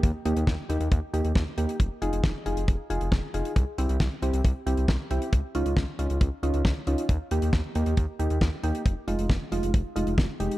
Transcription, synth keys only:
\new Staff \with { instrumentName = "Synth keys" } { \time 4/4 \key f \minor \tempo 4 = 136 r8 <bes ees' g'>8 r8 <bes ees' g'>8 r8 <bes ees' g'>8 r8 <bes ees' g'>8 | r8 <ees' f' aes'>8 r8 <ees' f' aes'>8 r8 <ees' f' aes'>8 r8 <ees' f' aes'>8 | r8 <c' e' g'>8 r8 <c' e' g'>8 r8 <c' e' g'>8 r8 <c' e' g'>8 | r8 <des' ees' f'>8 r8 <des' ees' f'>8 r8 <des' ees' f'>8 r8 <des' ees' f'>8 |
r8 <bes ees' g'>8 r8 <bes ees' g'>8 r8 <bes ees' g'>8 r8 <bes ees' g'>8 | r8 <aes ees' f'>8 r8 <aes ees' f'>8 r8 <aes ees' f'>8 r8 <aes ees' g'>8 | }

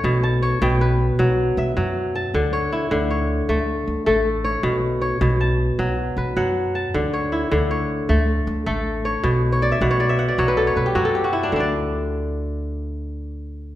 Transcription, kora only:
<<
  \new Staff \with { instrumentName = "Kora" } { \time 12/8 \key b \minor \tempo 4. = 105 cis''8 a''8 cis''8 g''8 b'4. r8 e''4. a''8~ | a''8 cis''8 e'4 cis''4. r4 a'4 cis''8~ | cis''8 r8 cis''4 a''4. r8 b'8 fis''4 a''8~ | a''8 cis''8 e'4 cis''4. r4 a'4 cis''8~ |
cis''8 r16 cis''16 d''16 e''16 fis''16 cis''16 d''16 e''16 fis''16 d''16 cis''16 b'16 a'16 cis''16 b'16 g'16 fis'16 a'16 g'16 fis'16 e'16 d'16~ | d'16 r1 r4. r16 | }
  \new Staff \with { instrumentName = "Kora" } { \clef bass \time 12/8 \key b \minor b,4 r8 b,4 r8 fis4 r8 fis4 r8 | d4 r8 d4 r8 a4 r8 a4 r8 | b,4 r8 b,4 r8 fis4 r8 fis4 r8 | d4 r8 d4 r8 a4 r8 a4 r8 |
b,4 r8 b,4 r8 fis4 r8 fis4 r8 | <d d' d''>1. | }
>>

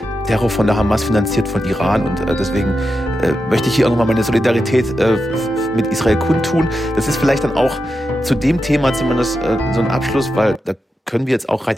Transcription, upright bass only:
\new Staff \with { instrumentName = "Upright bass" } { \clef bass \time 7/8 \key f \lydian \tempo 4 = 119 g,,4. d,4 g,,4 | f,,4. c,4 b,,4 | c,4. g,4 c,4 | a,,4. e,4 a,,4 |
g,,4. d,4 g,,4 | f,,4. c,4 f,,4 | }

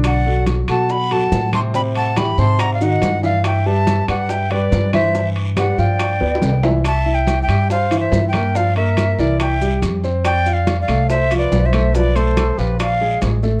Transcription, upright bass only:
\new Staff \with { instrumentName = "Upright bass" } { \clef bass \time 4/4 \key g \major \tempo 4 = 141 b,,4. b,4. a,4~ | a,4. aes,4. g,4~ | g,4. g,4. g,4~ | g,4. g,4 d,8 c,4~ |
\key c \major c,4. g,4. g,4~ | g,4. c,4. f,4~ | f,4. c,4. b,,4~ | b,,4. bes,,4. a,,4 | }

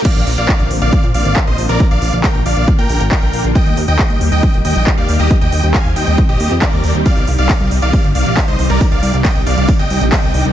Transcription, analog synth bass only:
\new Staff \with { instrumentName = "Analog synth bass" } { \clef bass \time 4/4 \key bes \mixolydian \tempo 4 = 137 r16 bes,,16 bes,,16 bes,,16 r16 bes,,16 bes,,16 bes,,16 r16 bes,16 bes,,16 aes,,16 r16 bes,,16 bes,,16 bes,,16 | r16 bes,,16 bes,,16 bes,,16 r16 bes,,16 bes,,16 bes,,16 r16 bes,16 bes,,16 aes,,16 r16 bes,,16 bes,,16 bes,,16 | r16 ees,16 ees,16 ees,16 r16 ees,16 ees,16 ees,16 r16 ees,,16 ees,16 bes,,16 r16 ees,16 ees,16 ees,16 | r16 ees,16 ees,16 ees,16 r16 ees,16 ees,16 ees,16 r16 ees,,16 ees,16 f,16 r16 ees,16 ees,16 ees,16 |
r16 c,16 c,16 c,16 r16 c,16 c,16 c,16 r16 g,,16 c,16 bes,,16 r16 c,16 c,16 c,16 | r16 c,16 c,16 c,16 r16 c,16 c,16 c,16 r16 g,,16 c,16 bes,,16 r16 c,16 c,16 c,16 | }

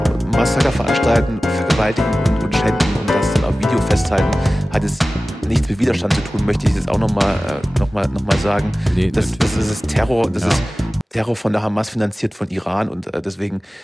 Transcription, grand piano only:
\new Staff \with { instrumentName = "Grand piano" } { \time 4/4 \key bes \lydian \tempo 4 = 109 r8 <des' aes' bes' c'' f''>8 r8 <des' aes' bes' c'' f''>8 r8 <des' aes' bes' c'' f''>8 r8 <c' g' a' b' e''>8~ | <c' g' a' b' e''>8 <c' g' a' b' fis''>8 r8 <c' g' a' b' d''>8 r8 <c' g' a' b' e'' b''>8 fis''8 <c' g' a' b' e'' g''>8 | r1 | r1 |
r1 | }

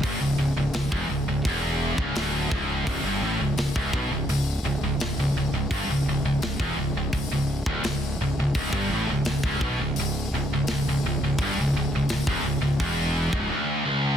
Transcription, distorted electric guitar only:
\new Staff \with { instrumentName = "Distorted electric guitar" } { \clef bass \time 4/4 \key cis \phrygian \tempo 4 = 85 g,16 cis,16 cis,16 cis,16 cis,16 e,16 cis,16 cis,16 e,8. cis,16 d,8 cis,8 | cis,16 g,16 a,16 cis,16 cis,16 cis,16 b,16 cis,16 cis,8 cis,16 cis,16 cis,16 cis,16 cis,16 cis,16 | g,16 cis,16 cis,16 cis,16 cis,16 e,16 cis,16 cis,16 cis,16 cis,8 d,16 cis,8 cis,16 cis,16 | cis,16 g,16 a,16 cis,16 cis,16 cis,16 b,16 cis,16 cis,8 cis,16 cis,16 cis,16 cis,16 cis,16 cis,16 |
g,16 cis,16 cis,16 cis,16 cis,16 e,16 cis,16 cis,16 e,8. cis,16 d,8 cis,8 | }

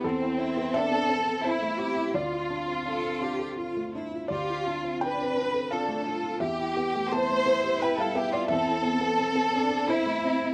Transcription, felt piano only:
\new Staff \with { instrumentName = "Felt piano" } { \time 3/4 \key d \dorian \tempo 4 = 85 << { a'4 e''4 c''4 | d''2~ d''8 r8 | d''4 g''4 f''4 | e''4 a''4 g''16 f''16 e''16 d''16 |
e''2 c''4 | } \\ { e,16 e'16 c'16 b16 c'16 b16 c'16 a'16 e'16 a16 c'16 e'16 | d,16 f'16 d'16 c'16 d'16 c'16 d'16 a'16 f'16 a16 d'16 f'16 | d,16 f'16 d'16 c'16 d'16 c'16 d'16 a'16 f'16 a16 d'16 f'16 | e,16 e'16 b16 a16 b16 a16 b16 g'16 e'16 g16 b16 e'16 |
e,16 e'16 c'16 b16 c'16 b16 c'16 a'16 e'16 a16 c'16 e'16 | } >> }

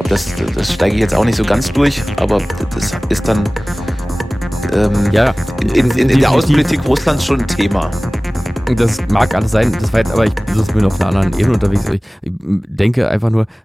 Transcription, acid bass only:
\new Staff \with { instrumentName = "Acid bass" } { \clef bass \time 4/4 \key f \minor \tempo 4 = 141 f,16 f,16 f,16 f,16 bes,16 aes,16 f16 f,16 f,16 f,16 f,16 bes,16 aes,16 f16 f,16 f,16 | f,16 f,16 bes,16 aes,16 f16 f,16 f,16 f,16 f,16 bes,16 aes,16 f16 f,16 f,16 f,16 f,16 | bes,16 aes,16 f16 f,16 f,16 f,16 f,16 bes,16 aes,16 f16 f,16 f,16 f,16 f,16 bes,16 aes,16 | f16 f,16 f,16 f,16 f,16 bes,16 aes,16 f16 f,16 f,16 f,16 f,16 bes,16 aes,16 f16 f,16 |
f,16 f,16 f,16 f,16 bes,16 aes,16 f16 f,16 f,16 f,16 f,16 bes,16 aes,16 f16 f,16 f,16 | f,16 f,16 bes,16 aes,16 f16 f,16 f,16 f,16 f,16 bes,16 aes,16 f16 f,16 f,16 f,16 f,16 | bes,16 aes,16 f16 f,16 f,16 f,16 f,16 bes,16 aes,16 f16 f,16 f,16 f,16 f,16 bes,16 aes,16 | }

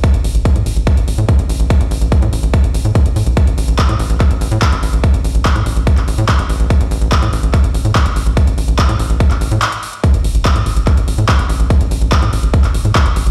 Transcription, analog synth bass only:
\new Staff \with { instrumentName = "Analog synth bass" } { \clef bass \time 4/4 \key bes \lydian \tempo 4 = 144 r16 a,,16 a,,16 a,,16 r16 a,16 a,,16 a,,16 r16 a,,16 a,,16 a,16 r16 a,,16 a,,16 a,,16 | r16 a,,16 a,,16 a,,16 r16 a,16 a,,16 a,,16 r16 a,,16 a,,16 a,16 r16 a,,16 a,16 bes,,16 | r16 a,,16 a,,16 a,,16 r16 a,16 a,,16 a,,16 r16 a,,16 a,,16 a,16 r16 a,,16 a,,16 a,,16 | r16 a,,16 a,,16 a,,16 r16 a,16 a,,16 a,,16 r16 a,,16 a,,16 a,16 r16 a,,16 a,,16 a,,16 |
r16 a,,16 a,,16 a,,16 r16 a,16 a,,16 a,,16 r16 a,,16 a,,16 a,16 r16 a,,16 a,,16 a,,16 | r16 a,,16 a,,16 a,,16 r16 a,16 a,,16 a,,16 r16 a,,16 a,,16 a,16 r4 | r16 a,,16 a,,16 a,,16 r16 a,16 a,,16 a,,16 r16 a,,16 a,,16 a,16 r16 a,,16 a,,16 a,,16 | r16 a,,16 a,,16 a,,16 r16 a,16 a,,16 a,,16 r16 a,,16 a,,16 a,16 r16 a,,16 a,,16 a,,16 | }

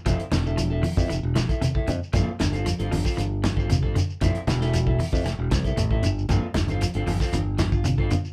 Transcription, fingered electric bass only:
\new Staff \with { instrumentName = "Fingered electric bass" } { \clef bass \time 4/4 \key f \major \tempo 4 = 116 f,,16 r16 e,,4~ e,,16 f,16 f,,16 e,,8 r8. f,16 r16 | g,,16 r16 g,,8. g,,16 g,,16 r16 g,,2 | f,,16 r16 e,,4~ e,,16 f,16 f,,16 e,,16 c,8 a,,8 g,,8 | g,,16 r16 g,,8. g,,16 g,,16 r16 g,,2 | }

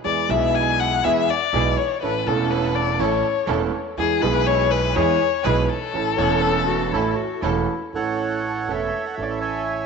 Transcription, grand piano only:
\new Staff \with { instrumentName = "Grand piano" } { \clef bass \time 4/4 \key a \major \tempo 4 = 122 <e, e gis b gis'>8 <b,, b, e gis b gis'>4. <e, e gis b gis'>8 r8 <b,, b, e gis b gis'>8 r8 | <a,, a, e a cis' a'>8 <e,, e, e a cis' a'>4. <a,, a, e a cis' a'>8 r8 <e,, e, e a cis' a'>8 r8 | <e, e gis b gis'>8 <b,, b, e gis b gis'>4. <e, e gis b gis'>8 r8 <b,, b, e gis b gis'>8 r8 | <a,, a, e a cis' a'>8 <e,, e, e a cis' a'>4. <a,, a, e a cis' a'>8 r8 <e,, e, e a cis' a'>8 r8 |
<a,, a, e a cis' a'>4. <e,, e, e a cis' a'>8 r8 <a,, a, e a cis' a'>4. | }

